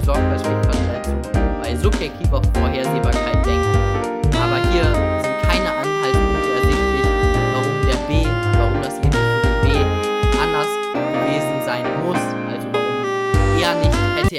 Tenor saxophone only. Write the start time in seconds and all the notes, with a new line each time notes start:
3.15 D#4
3.44 G4
4.34 F4
4.94 D#4
5.24 D#4
5.84 G4
7.95 D4
8.25 F4
9.14 A#4
9.69 A#4
9.75 G#4
10.95 D#4
12.74 G#4
13.04 G4
13.64 D4
13.93 F4
14.23 G4